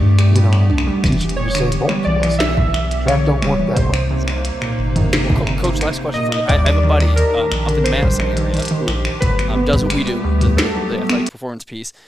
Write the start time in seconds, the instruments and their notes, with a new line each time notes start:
Already playing: analog synth pad A3 B3 G4, synth keys D5
0.01 synth pluck G2, sub bass G2
0.19 synth pluck G4, finger snap, closed hi-hat
0.36 synth pluck G3, closed hi-hat
0.53 finger snap
0.70 sub bass B1, synth pluck D4
0.78 finger snap
0.87 synth pluck G3
1.04 sub bass E1, synth pluck E3, analog synth pad E3, finger snap, kick, closed hi-hat
1.12 closed hi-hat
1.21 closed hi-hat
1.29 closed hi-hat
1.36 synth keys C#5
1.55 synth pluck D3, finger snap
1.72 closed hi-hat
1.89 synth pluck G3, finger snap
2.05 sub bass B1, synth pluck E3, synth keys D5
2.23 synth pluck E3, finger snap, closed hi-hat
2.39 synth pluck E3, synth keys E5, snare, closed hi-hat
2.57 synth pluck E3, kick
2.74 finger snap
2.91 closed hi-hat
3.07 synth pluck D3, synth keys C#5, finger snap, closed hi-hat
3.42 sub bass D1, synth pluck G3, finger snap
3.59 synth pluck E3
3.75 sub bass C2, synth pluck C3, analog synth pad C3 A#3 D#4, synth keys C5, kick, closed hi-hat
3.94 synth pluck C3, finger snap
4.11 synth pluck C3
4.28 finger snap
4.45 closed hi-hat
4.62 synth pluck A#2, finger snap
4.79 sub bass G1
4.96 synth pluck D#3, closed hi-hat, mid tom
5.13 synth pluck C3, finger snap, snare, closed hi-hat
5.30 synth pluck C3, kick
5.47 synth pluck C3, finger snap
5.64 synth pluck C3, closed hi-hat
5.81 finger snap, closed hi-hat
6.14 synth pluck A#2, synth keys D#5
6.32 finger snap
6.48 sub bass D#2, analog synth pad D#3 D4 G4, synth pluck G3, synth keys D5, kick, closed hi-hat
6.66 synth pluck D#3, finger snap
6.83 synth pluck D#3
7.00 synth pluck D#3, finger snap
7.16 synth pluck D#3, synth keys A#4, closed hi-hat
7.52 sub bass A#1, finger snap
7.69 synth pluck D3, closed hi-hat
7.84 synth keys C5, finger snap, closed hi-hat
8.03 synth pluck G3, kick
8.20 synth pluck D#3, finger snap
8.37 synth pluck D#3, closed hi-hat
8.54 synth pluck D#3, closed hi-hat
8.57 closed hi-hat
8.60 closed hi-hat
8.62 closed hi-hat
8.65 closed hi-hat
8.68 synth pluck D#3, closed hi-hat
8.88 sub bass A#1, finger snap
9.05 finger snap
9.21 sub bass G1, synth pluck F#3, analog synth pad A3 B3, synth keys B4, kick, closed hi-hat
9.39 finger snap, closed hi-hat
9.56 synth pluck B3
9.73 synth pluck G3, kick, closed hi-hat
9.90 synth pluck G3, finger snap, closed hi-hat
10.07 synth pluck G3, closed hi-hat
10.24 sub bass D2, synth pluck G3
10.41 closed hi-hat, mid tom
10.57 synth keys A4, finger snap, snare, closed hi-hat
10.75 synth pluck F#3
10.92 synth pluck G3
11.09 synth pluck B3, finger snap, closed hi-hat